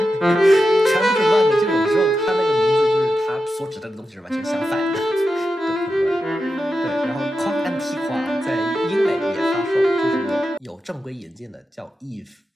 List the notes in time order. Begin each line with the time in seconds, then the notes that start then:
0.21 F3
0.38 G4
0.53 A4
0.86 C5
1.02 B4
1.17 A4
1.51 G#4
1.69 E4
1.85 G#4
2.19 A4
4.30 C4
4.45 D4
4.62 E4
4.94 A4
5.12 G4
5.27 F4
5.60 E4
5.76 F4
5.90 G4
6.08 F4
6.24 E3
6.41 C4
6.58 D4
6.72 E4
6.87 D4
7.04 C4
7.17 D4
7.34 E4
7.50 D4
7.66 C4
7.79 D4
7.97 E4
8.11 C4
8.27 D4
8.43 E4
8.75 A4
8.91 G4
9.05 F4
9.20 D4
9.36 E4
9.52 F4
9.67 G4
9.84 F4
9.98 E4
10.13 C4
10.26 D4
10.43 E4